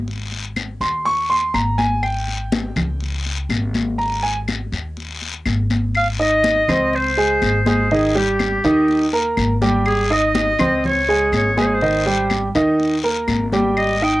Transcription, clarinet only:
5.97 6.07 F5 loud
6.22 6.97 D#5 loud
6.96 7.68 C5 loud
7.69 7.90 C5 medium
7.94 8.15 G#4 medium
8.18 9.10 G4 medium
9.87 10.14 G#4 loud
10.12 10.85 D#5 loud
10.86 11.30 C#5 loud
11.36 11.57 C#5 loud
11.60 11.67 C5 medium
11.66 11.75 C#5 medium
11.74 12.32 C5 loud
13.78 14.05 D#5 loud
14.03 14.20 G5 loud

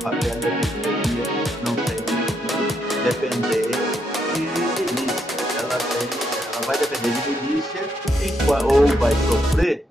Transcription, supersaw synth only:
0.12 0.21 C#4 loud
0.12 0.21 D#4 medium
0.12 0.21 F#4 medium
0.12 0.21 A#4 medium
0.12 0.21 F#5 loud
0.42 0.81 C#4 medium
0.42 0.81 D#4 medium
0.42 0.81 F#4 medium
0.42 0.81 A#4 medium
0.42 0.81 G#5 loud
0.83 1.13 C#4 loud
0.83 1.13 D#4 medium
0.83 1.13 F#4 medium
0.83 1.13 A#4 medium
0.83 1.13 D#5 loud
1.15 1.43 C#4 medium
1.15 1.43 D#4 medium
1.15 1.43 F#4 medium
1.15 1.43 A#4 medium
1.15 1.43 C#5 medium
1.45 1.56 C#4 medium
1.45 1.56 E4 medium
1.45 1.56 G#4 medium
1.45 1.56 B4 medium
1.45 1.56 E5 loud
1.77 1.86 C#4 loud
1.77 1.86 E4 loud
1.77 1.86 G#4 medium
1.77 1.86 B4 medium
1.77 1.86 F#5 loud
2.07 2.47 C#4 medium
2.07 2.47 E4 medium
2.07 2.47 G#4 medium
2.07 2.47 B4 medium
2.07 2.47 G#5 loud
2.49 2.78 C#4 loud
2.49 2.78 E4 medium
2.49 2.78 G#4 medium
2.49 2.78 B4 medium
2.49 2.78 E5 loud
2.81 3.09 C#4 medium
2.81 3.09 E4 medium
2.81 3.09 G#4 medium
2.81 3.09 B4 medium
2.81 3.09 D#5 loud
3.11 3.21 B3 medium
3.11 3.21 D#4 medium
3.11 3.21 F#4 medium
3.11 3.21 A#4 medium
3.11 3.21 D#5 loud
3.43 3.52 B3 loud
3.43 3.52 D#4 medium
3.43 3.52 F#4 medium
3.43 3.52 A#4 medium
3.43 3.52 F#5 loud
3.73 4.12 B3 medium
3.73 4.12 D#4 medium
3.73 4.12 F#4 medium
3.73 4.12 A#4 medium
3.73 4.12 G#5 loud
4.14 4.44 B3 loud
4.14 4.44 D#4 medium
4.14 4.44 F#4 medium
4.14 4.44 A#4 medium
4.14 4.44 D#5 loud
4.46 4.74 B3 medium
4.46 4.74 D#4 medium
4.46 4.74 F#4 medium
4.46 4.74 G#4 medium
4.46 4.74 C#5 loud
4.76 4.87 B3 loud
4.76 4.87 D#4 medium
4.76 4.87 F#4 medium
4.76 4.87 G#4 medium
4.76 4.87 D#5 loud
5.08 5.17 B3 loud
5.08 5.17 D#4 loud
5.08 5.17 F#4 medium
5.08 5.17 G#4 loud
5.08 5.17 F#5 loud
5.38 5.78 B3 medium
5.38 5.78 D#4 medium
5.38 5.78 F#4 medium
5.38 5.78 G#4 medium
5.38 5.78 G#5 loud
5.80 6.09 B3 loud
5.80 6.09 D#4 medium
5.80 6.09 F#4 medium
5.80 6.09 G#4 medium
5.80 6.09 D#5 loud
6.12 6.40 B3 medium
6.12 6.40 D#4 medium
6.12 6.40 F#4 medium
6.12 6.40 G#4 medium
6.12 6.40 C#5 loud
6.42 6.53 C#4 medium
6.42 6.53 D#4 medium
6.42 6.52 F#4 medium
6.42 6.52 A#4 medium
6.42 6.53 D#5 loud
6.74 6.83 C#4 loud
6.74 6.83 D#4 medium
6.74 6.83 F#4 loud
6.74 6.83 A#4 loud
6.74 6.83 F#5 loud
7.04 7.25 C#4 medium
7.04 7.25 D#4 medium
7.04 7.25 F#4 medium
7.04 7.25 A#4 medium
7.04 7.25 G#5 loud
8.08 8.18 C#4 medium
8.08 8.18 E4 medium
8.08 8.18 G#4 medium
8.08 8.18 B4 medium
8.08 8.18 E5 loud
8.39 8.48 C#4 loud
8.39 8.48 E4 medium
8.39 8.48 G#4 medium
8.39 8.48 B4 medium
8.39 8.48 F#5 loud
8.70 9.09 C#4 medium
8.70 9.09 E4 medium
8.70 9.09 G#4 medium
8.70 9.09 B4 medium
8.70 9.09 G#5 loud
9.11 9.40 C#4 loud
9.11 9.40 E4 medium
9.11 9.40 G#4 medium
9.11 9.40 B4 medium
9.11 9.40 E5 loud
9.43 9.63 C#4 medium
9.43 9.63 E4 medium
9.43 9.63 G#4 medium
9.43 9.63 B4 medium
9.43 9.63 D#5 loud

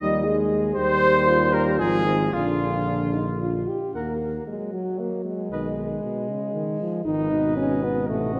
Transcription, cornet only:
0.00 0.51 D#5 loud
0.75 1.55 C5 loud
1.53 1.79 A#4 medium
1.80 2.35 G#4 loud
2.33 3.41 F4 medium
3.95 4.13 F#5 soft
5.52 5.70 D#5 soft
7.06 8.05 D#5 medium
8.09 8.39 D#5 medium

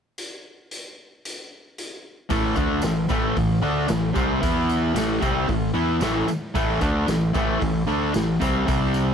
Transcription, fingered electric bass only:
2.31 2.55 A1 loud
2.57 2.82 D2 medium
2.82 3.07 A1 medium
3.10 3.35 A1 loud
3.37 3.61 A1 medium
3.63 3.88 D2 loud
3.90 4.14 A1 medium
4.16 4.41 C2 medium
4.43 4.92 E2 loud
4.94 5.20 A1 medium
5.23 5.47 C2 loud
5.49 5.73 A1 medium
5.74 5.99 E2 loud
6.01 6.26 A1 loud
6.28 muted fingered electric bass stroke soft
6.55 6.80 A1 loud
6.82 7.06 D2 loud
7.07 7.32 A1 medium
7.35 7.60 A1 loud
7.62 7.87 A1 medium
7.88 8.13 D2 loud
8.15 8.40 A1 medium
8.42 8.67 C2 medium
8.68 9.13 C2 medium

